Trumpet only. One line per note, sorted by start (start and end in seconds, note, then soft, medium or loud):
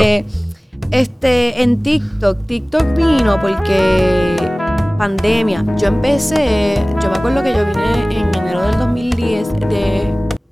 3.01 3.61 E4 medium
3.60 3.80 G#4 medium
3.79 3.99 A#4 medium
3.99 4.41 G#4 medium
4.39 4.58 F#4 medium
4.59 4.95 E4 medium
6.96 7.36 E4 medium
7.35 7.57 F#4 medium
7.55 7.74 G#4 medium
7.75 7.97 A#4 medium
7.95 8.13 G#4 medium
8.14 8.36 G#4 medium
8.34 8.57 F#4 medium
8.55 8.94 E4 medium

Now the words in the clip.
Eh, este, en TikTok, TikTok vino porque pandemia. Yo empecé, yo me acuerdo que yo vine en enero del 2010, de